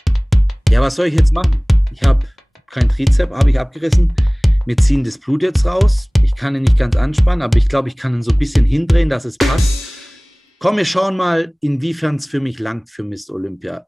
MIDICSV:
0, 0, Header, 1, 2, 480
1, 0, Start_track
1, 0, Tempo, 342857
1, 1655, Time_signature, 4, 2, 24, 8
1, 15569, End_track
2, 0, Start_track
2, 0, Title_t, "Drums"
2, 95, Note_on_c, 9, 36, 59
2, 215, Note_on_c, 9, 42, 78
2, 235, Note_off_c, 9, 36, 0
2, 355, Note_off_c, 9, 42, 0
2, 455, Note_on_c, 9, 36, 104
2, 455, Note_on_c, 9, 42, 89
2, 595, Note_off_c, 9, 36, 0
2, 595, Note_off_c, 9, 42, 0
2, 695, Note_on_c, 9, 42, 80
2, 835, Note_off_c, 9, 42, 0
2, 935, Note_on_c, 9, 36, 107
2, 935, Note_on_c, 9, 42, 92
2, 1075, Note_off_c, 9, 36, 0
2, 1075, Note_off_c, 9, 42, 0
2, 1175, Note_on_c, 9, 42, 79
2, 1315, Note_off_c, 9, 42, 0
2, 1415, Note_on_c, 9, 42, 95
2, 1555, Note_off_c, 9, 42, 0
2, 1655, Note_on_c, 9, 36, 122
2, 1655, Note_on_c, 9, 42, 77
2, 1795, Note_off_c, 9, 36, 0
2, 1795, Note_off_c, 9, 42, 0
2, 1895, Note_on_c, 9, 42, 90
2, 2015, Note_on_c, 9, 36, 61
2, 2035, Note_off_c, 9, 42, 0
2, 2135, Note_on_c, 9, 42, 74
2, 2155, Note_off_c, 9, 36, 0
2, 2275, Note_off_c, 9, 42, 0
2, 2375, Note_on_c, 9, 42, 85
2, 2376, Note_on_c, 9, 36, 106
2, 2515, Note_off_c, 9, 42, 0
2, 2516, Note_off_c, 9, 36, 0
2, 2615, Note_on_c, 9, 42, 80
2, 2755, Note_off_c, 9, 42, 0
2, 2855, Note_on_c, 9, 42, 88
2, 2856, Note_on_c, 9, 36, 107
2, 2995, Note_off_c, 9, 42, 0
2, 2996, Note_off_c, 9, 36, 0
2, 3095, Note_on_c, 9, 42, 78
2, 3235, Note_off_c, 9, 42, 0
2, 3336, Note_on_c, 9, 42, 88
2, 3476, Note_off_c, 9, 42, 0
2, 3575, Note_on_c, 9, 42, 75
2, 3715, Note_off_c, 9, 42, 0
2, 3816, Note_on_c, 9, 42, 87
2, 3936, Note_on_c, 9, 36, 60
2, 3956, Note_off_c, 9, 42, 0
2, 4056, Note_on_c, 9, 42, 75
2, 4076, Note_off_c, 9, 36, 0
2, 4196, Note_off_c, 9, 42, 0
2, 4296, Note_on_c, 9, 36, 100
2, 4296, Note_on_c, 9, 42, 85
2, 4436, Note_off_c, 9, 36, 0
2, 4436, Note_off_c, 9, 42, 0
2, 4536, Note_on_c, 9, 42, 75
2, 4676, Note_off_c, 9, 42, 0
2, 4776, Note_on_c, 9, 36, 105
2, 4776, Note_on_c, 9, 42, 88
2, 4916, Note_off_c, 9, 36, 0
2, 4916, Note_off_c, 9, 42, 0
2, 5016, Note_on_c, 9, 42, 75
2, 5156, Note_off_c, 9, 42, 0
2, 5256, Note_on_c, 9, 42, 88
2, 5396, Note_off_c, 9, 42, 0
2, 5496, Note_on_c, 9, 36, 117
2, 5496, Note_on_c, 9, 42, 74
2, 5636, Note_off_c, 9, 36, 0
2, 5636, Note_off_c, 9, 42, 0
2, 5736, Note_on_c, 9, 42, 88
2, 5856, Note_on_c, 9, 36, 60
2, 5876, Note_off_c, 9, 42, 0
2, 5975, Note_on_c, 9, 42, 74
2, 5996, Note_off_c, 9, 36, 0
2, 6115, Note_off_c, 9, 42, 0
2, 6216, Note_on_c, 9, 36, 99
2, 6216, Note_on_c, 9, 42, 86
2, 6356, Note_off_c, 9, 36, 0
2, 6356, Note_off_c, 9, 42, 0
2, 6455, Note_on_c, 9, 42, 76
2, 6595, Note_off_c, 9, 42, 0
2, 6696, Note_on_c, 9, 36, 101
2, 6696, Note_on_c, 9, 42, 87
2, 6836, Note_off_c, 9, 36, 0
2, 6836, Note_off_c, 9, 42, 0
2, 6936, Note_on_c, 9, 42, 72
2, 7076, Note_off_c, 9, 42, 0
2, 7176, Note_on_c, 9, 42, 87
2, 7316, Note_off_c, 9, 42, 0
2, 7416, Note_on_c, 9, 42, 73
2, 7556, Note_off_c, 9, 42, 0
2, 7656, Note_on_c, 9, 42, 91
2, 7776, Note_on_c, 9, 36, 59
2, 7796, Note_off_c, 9, 42, 0
2, 7896, Note_on_c, 9, 42, 74
2, 7916, Note_off_c, 9, 36, 0
2, 8036, Note_off_c, 9, 42, 0
2, 8136, Note_on_c, 9, 36, 99
2, 8136, Note_on_c, 9, 42, 90
2, 8276, Note_off_c, 9, 36, 0
2, 8276, Note_off_c, 9, 42, 0
2, 8376, Note_on_c, 9, 42, 77
2, 8516, Note_off_c, 9, 42, 0
2, 8616, Note_on_c, 9, 36, 101
2, 8616, Note_on_c, 9, 42, 90
2, 8756, Note_off_c, 9, 36, 0
2, 8756, Note_off_c, 9, 42, 0
2, 8856, Note_on_c, 9, 42, 77
2, 8996, Note_off_c, 9, 42, 0
2, 9096, Note_on_c, 9, 42, 89
2, 9236, Note_off_c, 9, 42, 0
2, 9336, Note_on_c, 9, 36, 111
2, 9336, Note_on_c, 9, 42, 79
2, 9476, Note_off_c, 9, 36, 0
2, 9476, Note_off_c, 9, 42, 0
2, 9576, Note_on_c, 9, 42, 91
2, 9696, Note_on_c, 9, 36, 54
2, 9716, Note_off_c, 9, 42, 0
2, 9816, Note_on_c, 9, 42, 77
2, 9836, Note_off_c, 9, 36, 0
2, 9956, Note_off_c, 9, 42, 0
2, 10056, Note_on_c, 9, 36, 93
2, 10196, Note_off_c, 9, 36, 0
2, 10296, Note_on_c, 9, 42, 79
2, 10436, Note_off_c, 9, 42, 0
2, 10535, Note_on_c, 9, 42, 93
2, 10536, Note_on_c, 9, 36, 99
2, 10675, Note_off_c, 9, 42, 0
2, 10676, Note_off_c, 9, 36, 0
2, 10776, Note_on_c, 9, 42, 80
2, 10916, Note_off_c, 9, 42, 0
2, 11015, Note_on_c, 9, 42, 91
2, 11155, Note_off_c, 9, 42, 0
2, 11256, Note_on_c, 9, 42, 82
2, 11396, Note_off_c, 9, 42, 0
2, 11496, Note_on_c, 9, 42, 91
2, 11616, Note_on_c, 9, 36, 57
2, 11636, Note_off_c, 9, 42, 0
2, 11735, Note_on_c, 9, 42, 80
2, 11756, Note_off_c, 9, 36, 0
2, 11875, Note_off_c, 9, 42, 0
2, 11976, Note_on_c, 9, 36, 99
2, 12116, Note_off_c, 9, 36, 0
2, 12215, Note_on_c, 9, 42, 84
2, 12355, Note_off_c, 9, 42, 0
2, 12455, Note_on_c, 9, 42, 97
2, 12456, Note_on_c, 9, 36, 100
2, 12595, Note_off_c, 9, 42, 0
2, 12596, Note_off_c, 9, 36, 0
2, 12696, Note_on_c, 9, 42, 80
2, 12836, Note_off_c, 9, 42, 0
2, 12936, Note_on_c, 9, 42, 90
2, 13076, Note_off_c, 9, 42, 0
2, 13175, Note_on_c, 9, 36, 112
2, 13176, Note_on_c, 9, 38, 83
2, 13315, Note_off_c, 9, 36, 0
2, 13316, Note_off_c, 9, 38, 0
2, 13416, Note_on_c, 9, 36, 109
2, 13416, Note_on_c, 9, 49, 83
2, 13556, Note_off_c, 9, 36, 0
2, 13556, Note_off_c, 9, 49, 0
2, 15569, End_track
0, 0, End_of_file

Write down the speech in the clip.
ja, was soll ich jetzt machen? Ich habe kein Trizep, habe ich abgerissen. Wir ziehen das Blut jetzt raus. Ich kann ihn nicht ganz anspannen, aber ich glaube, ich kann ihn so ein bisschen hindrehen, dass es passt. Komm, wir schauen mal, inwiefern es für mich langt für Mist Olympia.